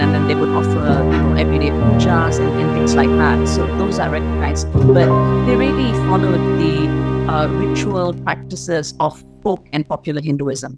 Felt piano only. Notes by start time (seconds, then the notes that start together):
Already playing: G2 D3
0.89 D#2
1.81 A#2
4.75 C2
4.82 C3
4.89 G4
4.96 C5
5.03 D#5
5.10 C6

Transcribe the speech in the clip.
and then they would offer, you know, everyday pujas and, and things like that. So those are recognizable. But they really followed the uh, ritual practices of folk and popular Hinduism